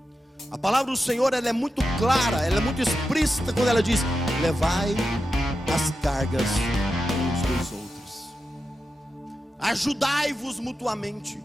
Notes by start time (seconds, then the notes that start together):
0.39 closed hi-hat
0.75 closed hi-hat
1.10 closed hi-hat
1.44 closed hi-hat
1.80 F1 F2, kick, crash
1.98 F1 F2
2.15 A#1 A#2, snare, crash
2.33 F1 F2
2.51 C#2 C#3, kick, crash
2.70 F1 F2
2.86 D#2 D#3, snare, crash
3.21 kick, crash
3.38 F1 F2
3.56 G#1, snare, crash
3.60 G#2
3.75 F1 F2
3.92 F1 F2, kick, crash
4.27 C2 C3, snare, crash
4.45 F1 F2
4.63 F1 F2, kick, crash
4.79 F1 F2
4.97 A#1 A#2, snare, crash
5.15 F1 F2
5.33 C#2 C#3, kick, crash
5.50 F1 F2
5.68 D#2 D#3, snare, crash
6.04 kick, crash
6.21 F1 F2
6.39 G#1 G#2, snare, crash
6.56 A#1 A#2, kick
6.74 G1 G2, kick, crash
6.91 F1 F2
7.09 snare, crash
7.43 F1 F2 C3 F3, kick, open hi-hat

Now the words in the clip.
A palavra do Senhor ela é muito clara, ela é muito explícita quando ela diz: levai as cargas uns dos outros, ajudai-vos mutuamente,